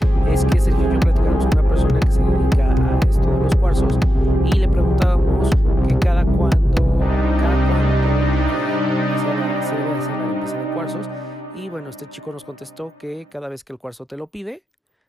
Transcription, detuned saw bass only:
0.15 0.23 C2 medium
0.27 0.36 C2 loud
0.40 0.48 C2 medium
0.65 0.73 C2 medium
0.77 0.86 C2 medium
0.90 0.98 C2 medium
1.15 1.23 C2 medium
1.27 1.36 C2 medium
1.40 1.48 C2 medium
1.65 1.73 C2 medium
1.77 1.86 C2 medium
1.90 1.98 C2 medium
2.15 2.23 C2 medium
2.27 2.36 C2 medium
2.40 2.48 C2 medium
2.65 2.73 C2 medium
2.77 2.86 C2 medium
2.90 2.98 C2 medium
3.15 3.23 C2 medium
3.27 3.36 C2 medium
3.40 3.48 C2 medium
3.65 3.73 C2 medium
3.77 3.86 C2 medium
3.90 3.98 C2 medium
4.15 4.23 C2 medium
4.27 4.36 C2 medium
4.40 4.48 C2 medium
4.65 4.73 C2 medium
4.77 4.86 C2 loud
4.90 4.98 C2 medium
5.15 5.23 C2 medium
5.27 5.36 C2 medium
5.40 5.48 C2 medium
5.65 5.73 C2 medium
5.77 5.86 C2 medium
5.90 5.98 C2 medium
6.15 6.23 C2 medium
6.27 6.36 C2 medium
6.40 6.48 C2 medium
6.65 6.73 C2 medium
6.77 8.48 C2 medium

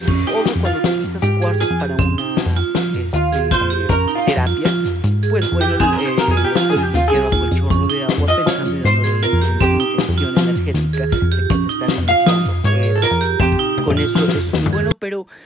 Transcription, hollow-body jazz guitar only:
0.27 0.67 G4 medium
0.65 1.19 F4 medium
1.22 1.58 G4 medium
1.61 1.79 G#4 medium
3.14 3.53 F4 medium
3.52 3.89 C5 loud
3.90 4.16 A#4 medium
4.15 4.33 F4 medium
5.61 5.80 G4 medium
5.81 5.93 G#4 medium
5.93 6.06 A#4 medium
6.06 6.18 C5 medium
6.19 6.32 A#4 medium
6.31 6.44 G#4 medium
6.44 6.57 G4 medium
6.57 6.69 F4 medium
6.70 6.83 G#4 medium
6.83 6.95 G4 medium
6.95 7.08 F4 medium
7.08 8.03 G#4 medium
8.28 8.47 D#5 loud
8.47 8.85 C#5 loud
8.85 9.20 C5 loud
9.23 9.62 A#4 medium
9.62 10.14 G4 medium
12.09 12.27 F5 loud
12.27 12.65 D#5 loud
12.65 12.96 C#5 loud
12.96 13.02 A4 medium
13.03 13.40 A#4 medium
13.41 13.93 G4 medium

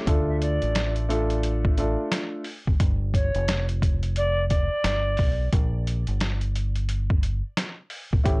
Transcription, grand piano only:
0.06 1.03 A3 medium
0.06 1.03 D4 medium
0.06 1.03 F4 medium
0.06 1.04 A4 loud
1.09 1.73 A3 loud
1.09 1.73 D4 medium
1.09 1.74 F4 medium
1.09 1.74 A4 loud
1.78 2.42 A3 medium
1.78 2.42 D4 medium
1.78 2.42 F4 medium
1.78 2.43 A4 medium
8.24 8.40 A3 medium
8.24 8.40 C#4 medium
8.24 8.40 E4 medium
8.24 8.40 G4 loud

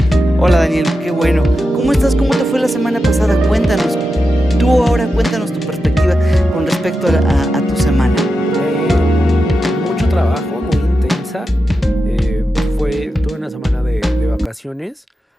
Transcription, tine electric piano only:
0.12 1.18 F3 medium
0.12 1.18 A#3 soft
0.12 1.18 C4 soft
0.12 1.18 D#4 medium
0.12 0.47 G4 medium
0.12 0.49 D#5 medium
0.48 1.19 F4 medium
0.48 1.24 D5 medium
1.21 1.57 D4 medium
1.21 1.56 A#4 medium
1.58 1.93 A#3 medium
1.58 1.92 G4 medium
1.95 2.30 C4 medium
1.95 2.32 A4 medium
2.31 3.01 D4 medium
2.31 3.07 A#4 medium
3.05 4.11 F3 medium
3.05 4.11 A#3 soft
3.05 3.27 D#4 medium
3.05 3.28 C5 loud
3.05 3.27 D5 soft
3.28 3.36 F4 medium
3.28 3.34 D5 loud
3.41 3.76 G4 medium
3.41 3.75 D#5 medium
3.78 5.21 A#4 medium
3.78 5.20 F5 medium
4.52 4.84 F3 soft
4.52 4.85 A#3 soft
4.52 4.85 D4 soft
4.52 4.85 D#4 medium
5.97 6.32 F#4 medium
5.97 6.35 D#5 loud
6.33 7.04 F4 medium
6.33 7.03 C#5 medium
7.06 8.13 F#3 medium
7.06 8.13 G#3 soft
7.06 7.77 C#4 medium
7.06 8.13 F4 medium
7.06 7.82 A#4 medium
7.80 8.15 A#3 medium
7.80 8.18 F#4 medium
8.17 8.47 C#4 medium
8.17 8.49 G#4 medium
8.48 8.53 A4 medium
8.53 8.88 C#4 medium
8.53 8.87 A#4 medium
8.90 11.79 F#3 medium
8.90 11.79 G#3 soft
8.90 11.79 C#4 medium
8.90 11.80 F4 medium
8.90 11.06 G#4 medium
8.90 11.05 F5 loud
11.83 12.36 G3 soft
11.83 12.36 G#3 soft
11.83 12.36 A#3 soft
11.83 12.36 D#4 medium
11.83 12.52 C5 medium
12.55 13.99 D#4 soft
12.55 14.06 A#4 medium
14.02 14.39 D#4 medium
14.02 14.46 C5 medium
14.39 14.46 G#3 soft
14.39 14.46 C4 soft
14.39 14.46 C#4 soft
14.39 14.46 D#4 soft

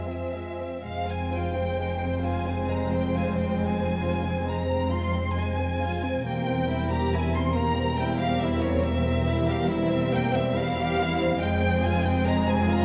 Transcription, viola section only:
0.00 0.58 F3 soft
0.00 0.58 C4 soft
0.84 6.23 G#3 soft
0.84 6.23 C4 soft
6.28 11.39 G3 soft
6.28 11.39 C4 soft
11.41 12.85 G#3 medium
11.41 12.85 C4 medium

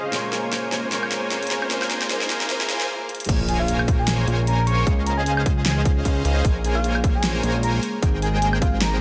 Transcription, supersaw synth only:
0.00 0.11 C#4 medium
0.00 0.11 G#4 medium
0.00 0.11 C5 medium
0.00 0.11 D#5 medium
0.00 0.11 F5 medium
0.13 0.91 A#3 medium
0.13 0.91 A#4 medium
0.13 0.91 C5 medium
0.13 0.91 C#5 medium
0.13 0.91 G#5 medium
0.92 1.70 A#3 medium
0.92 1.70 A#4 medium
0.92 1.70 C5 medium
0.92 1.70 C#5 medium
0.92 1.70 G#5 medium
1.71 2.09 A#3 medium
1.71 2.09 A#4 medium
1.71 2.09 C5 medium
1.71 2.09 G#5 medium
2.10 2.49 A#3 medium
2.10 2.49 A#4 medium
2.10 2.49 C5 medium
2.10 2.49 G#5 medium
2.50 2.68 A#3 medium
2.50 2.68 A#4 medium
2.50 2.68 C5 medium
2.50 2.68 G#5 medium
2.70 2.88 A#3 medium
2.70 2.88 A#4 medium
2.70 2.88 C5 medium
2.70 2.88 G#5 medium
3.29 4.25 A#3 medium
3.29 4.25 A#4 medium
3.29 4.25 C5 medium
3.29 4.25 C#5 medium
3.29 4.25 G#5 medium
4.28 4.85 A#3 medium
4.28 4.85 A#4 medium
4.28 4.85 C5 medium
4.28 4.85 C#5 medium
4.28 4.85 G#5 loud
4.87 6.03 C#4 loud
4.87 6.03 G#4 medium
4.87 6.03 C5 medium
4.87 6.03 D#5 medium
4.87 6.03 F5 loud
6.05 6.23 C#4 loud
6.05 6.23 G#4 medium
6.05 6.23 C5 medium
6.05 6.23 D#5 medium
6.05 6.23 F5 loud
6.25 6.43 C#4 medium
6.25 6.43 G#4 medium
6.25 6.43 C5 medium
6.25 6.43 D#5 medium
6.25 6.43 F5 medium
6.45 7.41 A#3 medium
6.45 7.41 C5 medium
7.43 7.82 A#3 medium
7.43 7.82 A#4 medium
7.43 7.82 C5 medium
7.43 7.82 C#5 medium
7.43 7.82 G#5 medium
8.02 9.01 G#3 medium
8.02 9.01 G#4 medium
8.02 9.01 A#4 medium
8.02 9.01 C5 medium
8.02 9.01 G5 loud

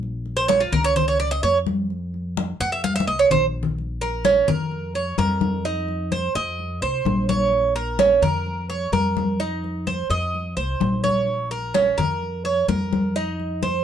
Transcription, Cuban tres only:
0.37 0.48 C5 medium
0.48 0.60 C#5 medium
0.60 0.72 F4 medium
0.73 0.84 A#4 medium
0.84 0.96 C#5 loud
0.96 1.07 C5 medium
1.08 1.19 C#5 medium
1.20 1.31 D5 loud
1.31 1.43 D#5 loud
1.43 1.57 C#5 loud
2.61 2.72 F#5 loud
2.72 2.83 E5 medium
2.84 2.95 F5 loud
2.96 3.07 E5 medium
3.07 3.19 D#5 medium
3.19 3.31 C#5 medium
3.31 3.45 C5 medium
4.01 4.24 A#4 medium
4.25 4.47 C#4 medium
4.48 4.93 A#4 medium
4.95 5.18 C#5 medium
5.18 5.64 A#4 medium
5.65 6.11 D#4 medium
6.12 6.35 C5 medium
6.35 6.81 D#5 medium
6.82 7.28 C5 medium
7.29 7.75 C#5 medium
7.76 7.99 A#4 medium
7.99 8.22 C#4 medium
8.22 8.68 A#4 medium
8.70 8.92 C#5 medium
8.93 9.38 A#4 medium
9.40 9.85 D#4 medium
9.87 10.10 C5 medium
10.10 10.56 D#5 medium
10.57 11.03 C5 medium
11.04 11.50 C#5 medium
11.51 11.74 A#4 medium
11.74 11.97 C#4 medium
11.98 12.44 A#4 medium
12.45 12.68 C#5 medium
12.68 13.14 A#4 medium
13.16 13.61 D#4 medium
13.63 13.84 C5 medium

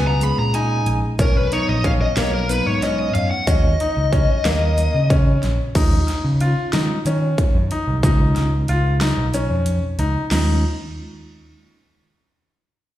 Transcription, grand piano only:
0.00 0.36 B3 medium
0.55 1.01 D#4 medium
1.20 1.43 C#4 medium
1.52 1.76 D#4 medium
1.85 2.08 C#4 medium
2.18 2.65 A#3 medium
2.83 3.30 C#4 medium
3.48 3.71 C#4 medium
3.81 4.04 D#4 medium
4.13 4.36 C#4 medium
4.45 4.92 A#3 medium
5.11 5.58 C#4 medium
5.76 6.23 D#4 medium
6.41 6.64 F4 medium
6.74 6.97 D#4 medium
7.07 7.53 C#4 medium
7.72 7.95 D#4 medium
8.04 8.51 D#4 medium
8.69 8.92 F4 medium
9.01 9.25 D#4 medium
9.34 9.81 C#4 medium
9.99 10.23 D#4 medium
10.32 10.62 D#4 medium

